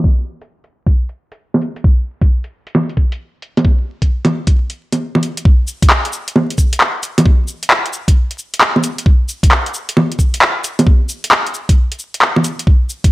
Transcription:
0.04 kick
0.42 closed hi-hat
0.64 closed hi-hat
0.86 kick, closed hi-hat
1.09 closed hi-hat
1.32 closed hi-hat
1.54 low bongo
1.62 closed hi-hat
1.76 closed hi-hat
1.84 kick
2.21 kick, closed hi-hat
2.44 closed hi-hat
2.67 closed hi-hat
2.75 low bongo
2.89 closed hi-hat
2.97 kick
3.12 closed hi-hat
3.42 closed hi-hat
3.57 closed hi-hat, low bongo
3.65 kick
4.02 kick, closed hi-hat
4.25 closed hi-hat, low bongo
4.47 kick, closed hi-hat
4.70 closed hi-hat
4.92 closed hi-hat, low bongo
5.15 low bongo
5.23 closed hi-hat
5.37 closed hi-hat
5.45 kick
5.68 cabasa
5.82 kick, closed hi-hat
5.90 clap
6.05 closed hi-hat
6.13 cabasa
6.28 closed hi-hat
6.36 low bongo
6.50 closed hi-hat
6.58 kick, cabasa
6.73 closed hi-hat
6.81 clap
7.03 closed hi-hat, cabasa
7.18 closed hi-hat, low bongo
7.26 kick
7.48 cabasa
7.63 closed hi-hat
7.71 clap
7.86 closed hi-hat
7.93 cabasa
8.08 kick, closed hi-hat
8.31 closed hi-hat
8.39 cabasa
8.54 closed hi-hat
8.61 clap
8.76 low bongo
8.84 closed hi-hat, cabasa
8.98 closed hi-hat
9.06 kick
9.29 cabasa
9.43 kick, closed hi-hat
9.52 clap
9.66 closed hi-hat
9.74 cabasa
9.89 closed hi-hat
9.97 low bongo
10.12 closed hi-hat
10.19 kick, cabasa
10.34 closed hi-hat
10.42 clap
10.64 closed hi-hat, cabasa
10.79 closed hi-hat, low bongo
10.87 kick
11.09 cabasa
11.24 closed hi-hat
11.32 clap
11.47 closed hi-hat
11.54 cabasa
11.69 kick, closed hi-hat
11.92 closed hi-hat
11.99 cabasa
12.14 closed hi-hat
12.22 clap
12.36 low bongo
12.44 closed hi-hat, cabasa
12.59 closed hi-hat
12.67 kick
12.90 cabasa
13.04 kick, closed hi-hat

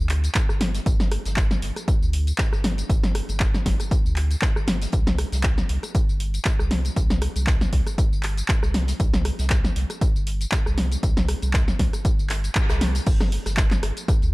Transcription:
0.00 D2
0.09 clap, closed hi-hat, open hi-hat
0.24 closed hi-hat, tambourine
0.35 kick, snare, clap, closed hi-hat, tambourine
0.49 G1, cross-stick, tambourine
0.60 snare, closed hi-hat, open hi-hat
0.75 snare, open hi-hat, tambourine
0.86 G1, kick, closed hi-hat, tambourine
1.00 snare, tambourine
1.12 cross-stick, closed hi-hat, open hi-hat
1.25 G1, snare, closed hi-hat, tambourine
1.36 kick, snare, clap, closed hi-hat, tambourine
1.50 snare, closed hi-hat, tambourine
1.62 G1, snare, closed hi-hat, open hi-hat
1.76 cross-stick, closed hi-hat, tambourine
1.88 kick, closed hi-hat, tambourine
2.02 D2, tambourine
2.13 closed hi-hat, open hi-hat
2.27 closed hi-hat, tambourine
2.38 kick, snare, clap, closed hi-hat, tambourine
2.53 G1, cross-stick, tambourine
2.64 snare, closed hi-hat, open hi-hat
2.78 closed hi-hat, tambourine
2.90 G1, kick, closed hi-hat, tambourine
3.04 snare, tambourine
3.15 cross-stick, closed hi-hat, open hi-hat
3.29 G1, closed hi-hat, tambourine
3.40 kick, snare, clap, closed hi-hat, tambourine
3.54 snare, closed hi-hat, tambourine
3.66 G1, kick, snare, closed hi-hat, open hi-hat
3.80 cross-stick, closed hi-hat, tambourine
3.91 kick, closed hi-hat, tambourine
4.05 D2, tambourine
4.16 clap, closed hi-hat, open hi-hat
4.31 closed hi-hat, tambourine
4.42 kick, snare, clap, closed hi-hat, tambourine
4.56 G1, cross-stick, tambourine
4.67 snare, closed hi-hat, open hi-hat
4.81 snare, open hi-hat, tambourine
4.92 C2, kick, closed hi-hat, tambourine
5.06 snare, tambourine
5.18 cross-stick, closed hi-hat, open hi-hat
5.32 C2, snare, closed hi-hat, tambourine
5.43 kick, snare, clap, closed hi-hat, tambourine
5.58 snare, closed hi-hat, tambourine
5.69 C2, snare, closed hi-hat, open hi-hat
5.83 cross-stick, closed hi-hat, tambourine
5.95 kick, closed hi-hat, tambourine
6.09 G1, tambourine
6.20 closed hi-hat, open hi-hat
6.34 closed hi-hat, tambourine
6.45 kick, snare, clap, closed hi-hat, tambourine
6.59 C2, cross-stick, tambourine
6.71 snare, closed hi-hat, open hi-hat
6.85 closed hi-hat, tambourine
6.96 C2, kick, closed hi-hat, tambourine
7.10 snare, tambourine
7.21 cross-stick, closed hi-hat, open hi-hat
7.36 C2, closed hi-hat, tambourine
7.47 kick, snare, clap, closed hi-hat, tambourine
7.61 snare, closed hi-hat, tambourine
7.72 C2, kick, closed hi-hat, open hi-hat
7.87 cross-stick, closed hi-hat, tambourine
7.98 kick, closed hi-hat, tambourine
8.12 G1, tambourine
8.23 clap, closed hi-hat, open hi-hat
8.37 closed hi-hat, tambourine
8.48 kick, snare, clap, closed hi-hat, tambourine
8.63 C2, cross-stick, tambourine
8.74 snare, closed hi-hat, open hi-hat
8.87 snare, open hi-hat, tambourine
9.00 C2, kick, closed hi-hat, tambourine
9.13 snare, tambourine
9.25 cross-stick, closed hi-hat, open hi-hat
9.39 C2, snare, closed hi-hat, tambourine
9.50 kick, snare, clap, closed hi-hat, tambourine
9.64 snare, closed hi-hat, tambourine
9.76 C2, snare, closed hi-hat, open hi-hat
9.90 cross-stick, closed hi-hat, tambourine
10.01 kick, closed hi-hat, tambourine
10.15 G1, tambourine
10.27 closed hi-hat, open hi-hat
10.41 closed hi-hat, tambourine
10.52 kick, snare, clap, closed hi-hat, tambourine
10.66 C2, cross-stick, tambourine
10.78 snare, closed hi-hat, open hi-hat
10.92 closed hi-hat, tambourine
11.03 C2, kick, closed hi-hat, tambourine
11.17 snare, tambourine
11.29 cross-stick, closed hi-hat, open hi-hat
11.42 C2, closed hi-hat, tambourine
11.53 kick, snare, clap, closed hi-hat, tambourine
11.68 snare, closed hi-hat, tambourine
11.79 C2, kick, snare, closed hi-hat, open hi-hat
11.93 cross-stick, closed hi-hat, tambourine
12.05 kick, closed hi-hat, tambourine
12.19 G1, tambourine
12.30 snare, clap, closed hi-hat, open hi-hat
12.44 closed hi-hat, tambourine
12.55 kick, clap, closed hi-hat, tambourine
12.69 C2, cross-stick, snare, closed hi-hat, tambourine
12.81 snare, open hi-hat
12.95 closed hi-hat, open hi-hat, tambourine
13.06 G1, kick, closed hi-hat, tambourine, crash
13.21 cross-stick, snare, closed hi-hat, tambourine
13.32 closed hi-hat, open hi-hat
13.46 G1, cross-stick, snare, closed hi-hat, tambourine
13.56 kick, snare, clap, closed hi-hat, tambourine
13.71 snare, clap, closed hi-hat, tambourine
13.83 G1, cross-stick, snare, closed hi-hat, open hi-hat
13.97 closed hi-hat, tambourine
14.08 kick, cross-stick, closed hi-hat, tambourine
14.22 D2, closed hi-hat, tambourine

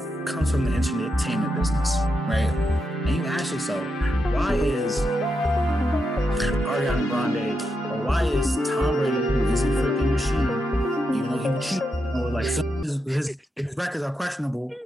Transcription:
Already playing: D3 F3 C4 E4 G4
0.41 D2 D4
0.65 A1
0.77 D2
1.13 C2
1.61 A1
2.33 D2
2.57 A1
2.69 D2
3.05 C2
4.01 A1
4.13 C2
4.24 G1 G#3 B3 F4 F5
4.37 D4
4.49 D1 B3 G#4
4.61 G1 D4
4.73 B4
4.85 F4
4.97 F1 G4
5.21 G#4 F5
5.45 D2 G4
5.57 F4
5.69 D4
5.81 B3
5.93 D4 D#5
6.17 G1 F4 G#4 B4
6.29 G4
6.41 D1
6.53 G1 G#4
6.77 G4
6.89 F1 F4
7.01 D4
7.13 B3
7.25 D4
7.49 F4
7.61 G4
7.85 G#4
8.09 C2 D3 A#3 C4 F4 G4
8.21 F4
8.33 G1 D4 G4
8.45 C2 C4
8.57 D4 A4
8.81 A#1 F4
8.93 G4
9.05 G4
9.17 A#4
9.29 G1
9.41 G4
9.53 F4
9.65 D4
9.77 C4
9.89 D4
10.01 C2
10.13 F4
10.25 G1 G4
10.37 C2
10.49 A#4
10.73 A#1 G4
10.85 F4
10.97 D4
11.09 C4
11.21 C4
11.33 A#4
11.45 C5
11.57 D5
11.81 C5
11.93 D2 D3 F3 C4 D4 E4 G4 D5
12.41 G4

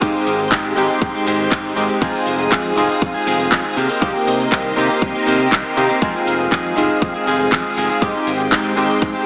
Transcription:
Already playing: G#3
0.01 G#2 D#3 G#3 C4 D#4 G4 G5 C6, kick, closed hi-hat, shaker
0.14 G#3 C4 G4, closed hi-hat, shaker
0.27 G#1, open hi-hat, shaker
0.40 closed hi-hat, shaker
0.51 G#2 D#3 G#3 C4 G4, kick, clap, closed hi-hat, shaker
0.65 closed hi-hat, shaker
0.76 G#1 D#3 G#3 C4 D#4 G4, open hi-hat, shaker
0.89 G#3 C4 G4, closed hi-hat, shaker
1.02 G#2, kick, closed hi-hat, shaker
1.14 G#3 C4 G4, closed hi-hat, shaker
1.26 G#1 D#3 G#3 C4 G4, open hi-hat, shaker
1.39 G#3 C4 G4, closed hi-hat, shaker
1.51 G#2 D#3 G#3 C4 G4, kick, clap, closed hi-hat, shaker
1.65 closed hi-hat, shaker
1.76 G#1 D#3 G#3 C4 D#4 G4, open hi-hat, shaker
1.89 G#3 C4 G4, closed hi-hat, shaker
2.01 F2 D#3 G#3 C4 D#4 F4 G#4 F5 D#6, kick, closed hi-hat, crash, shaker
2.14 G#3 C4 G#4, shaker
2.26 F1, open hi-hat, shaker
2.40 closed hi-hat, shaker
2.51 F2 D#3 G#3 C4 G#4, kick, clap, closed hi-hat, shaker
2.76 F1 D#3 G#3 C4 D#4 F4 G#4, open hi-hat, shaker
2.89 G#3 C4 G#4, closed hi-hat, shaker
3.02 F2, kick, closed hi-hat, shaker
3.14 G#3 C4 G#4, shaker
3.26 F1 D#3 G#3 C4 G#4, open hi-hat, shaker
3.40 G#3 C4 G#4, closed hi-hat, shaker
3.51 F2 D#3 G#3 C4 G#4, kick, clap, closed hi-hat, shaker
3.65 shaker
3.76 C3 D#3 A#3 C4 G4 A#4 D#5 C6, open hi-hat, shaker
3.89 A#3 C4 G4, closed hi-hat, shaker
4.01 C2 D#3 A#3 C4 D#4 G4, kick, closed hi-hat, shaker
4.14 A#3 C4 G4, shaker
4.27 C3, open hi-hat, shaker
4.40 closed hi-hat, shaker
4.51 C2 D#3 A#3 C4 G4, kick, clap, closed hi-hat, shaker
4.76 C3 D#3 A#3 C4 D#4 G4, open hi-hat, shaker
4.89 A#3 C4 G4, closed hi-hat, shaker
5.02 C2, kick, closed hi-hat, shaker
5.14 A#3 C4 G4, shaker
5.26 C3 D#3 A#3 C4 G4, open hi-hat, shaker
5.39 A#3 C4 G4, closed hi-hat, shaker
5.51 C2 D#3 A#3 C4, kick, clap, closed hi-hat, shaker
5.66 shaker
5.76 C3 D#3 A#3 C4 D#4 G4, open hi-hat, shaker
5.89 A#3 C4 G4, closed hi-hat, shaker
6.01 F2 D#3 G#3 C4 D#4 F4 G#4 F5 D#6, kick, closed hi-hat, shaker
6.14 G#3 C4 G#4, shaker
6.27 F1, open hi-hat, shaker
6.40 closed hi-hat, shaker
6.51 F2 D#3 G#3 C4 G#4, kick, clap, closed hi-hat, shaker
6.76 F1 D#3 G#3 C4 D#4 F4 G#4, open hi-hat, shaker
6.90 closed hi-hat, shaker
7.02 F2, kick, closed hi-hat, shaker
7.14 G#3 C4 G#4, shaker
7.26 F1 D#3 G#3 C4 G#4, open hi-hat, shaker
7.39 G#3 C4 G#4, closed hi-hat, shaker
7.52 F2 D#3 G#3 C4 G#4, kick, clap, closed hi-hat, shaker
7.65 shaker
7.76 F1 D#3 G#3 C4 G#4, open hi-hat, shaker
7.90 G#3 C4 G#4, closed hi-hat, shaker
8.01 G#2 D#3 G#3 C4 D#4 G4 G5 C6, kick, closed hi-hat, shaker
8.15 G#3 C4 G4, shaker
8.27 G#1, open hi-hat, shaker
8.40 closed hi-hat, shaker
8.51 G#2 D#3 G#3 C4 G4, kick, clap, closed hi-hat, shaker
8.76 G#1 D#3 G#3 C4 D#4 G4, open hi-hat, shaker
8.90 closed hi-hat, shaker
9.02 G#2, kick, closed hi-hat, shaker
9.15 G#3 C4 G4, shaker

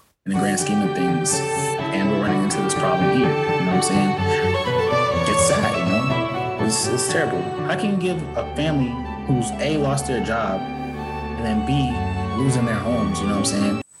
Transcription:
0.34 D3 F#4 F#5
0.59 D3 G4 G5
0.84 D3
1.07 D3
1.30 C#3 A4 A5
1.55 C#3
1.79 C#3 E4 E5
2.04 C#3
2.27 D3 F#4 F#5
2.51 D3 G4 G5
2.76 D3
3.01 D3
3.23 D3 A4 A5
3.48 D3
3.71 D3 F#4 F#5
3.95 D3
4.18 F#2 A4 A5
4.43 F#2
4.54 C#5 C#6
4.65 B2 B4 B5
4.79 A4 A5
4.89 B2 D5 D6
5.13 E2 C#5 C#6
5.38 E2
5.49 D5 D6
5.61 A2 C#5 C#6
5.74 E5 E6
5.86 A2 E5 E6
6.10 B2 E4 E5
6.34 B2 F#4 F#5
6.59 A2 A4 A5
6.83 A2 G4 G5
7.08 D3 F#4 F#5
7.33 D3
7.58 D3
7.83 D3
8.07 D2 A3 A4 F#5
8.32 G5
8.56 B3 G4
8.80 B5
9.04 C#2 A3 A5
9.28 F#5
9.53 E5
9.76 G5
9.99 D2 A4 F#5
10.25 G5
10.48 B3 G4
10.96 A3 F#4 A5
11.44 F#5
11.90 F#2 A3 F#4 A5
12.16 A3 F#4
12.27 C#6
12.39 B2 A3 F#4 B5
12.51 A5
12.62 A3 F#4 D6
12.86 E2 B3 G4 C#6
13.11 B3 G4
13.23 D6
13.35 A2 C#4 G4 C#6
13.48 E6
13.59 C#4 G4 E6

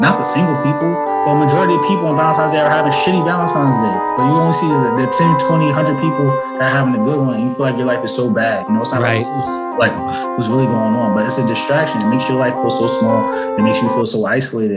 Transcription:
Already playing: G4
0.01 B3 D4
0.29 G4
0.54 D4
0.80 A4
1.06 D4 G4
1.32 A4
1.58 D4 B4
1.84 G4
2.10 B3 G4
2.37 A4
2.63 B3 G4
2.88 G#4
3.14 B3
3.40 F4 G#4
3.64 B3 D#4
3.93 G#4
4.18 B3 B4
4.45 G#4
4.70 B3 A#4
4.96 B4 C5
5.23 C4
5.49 G4
5.75 C4
6.02 G4
6.28 C4
6.55 G4
6.81 C4
7.07 G4
7.34 C4
7.61 A#4
7.87 C4
8.14 G4
8.40 C4
8.66 D#4 G4
8.92 C4 F4
9.19 G4
9.45 C4 F4
9.71 D#4 G4
9.97 C4 G4
10.23 F4 C5
10.49 C4 D#4
10.75 G4
11.02 C4
11.27 D#4 G4
11.53 C4
11.79 G4
12.05 C4
12.32 G4
12.55 C4 G4
12.82 A#4 C5
13.07 C4 B4
13.32 A4
13.59 C4 C5
13.85 G4 B4

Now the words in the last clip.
Not the single people, but majority of people on Valentine's Day are having shitty Valentine's Day. But you only see the, the 10, 20, 100 people that are having a good one. And you feel like your life is so bad. You know, it's not Right. like, like what's really going on, but it's a distraction. It makes your life feel so small. It makes you feel so isolated.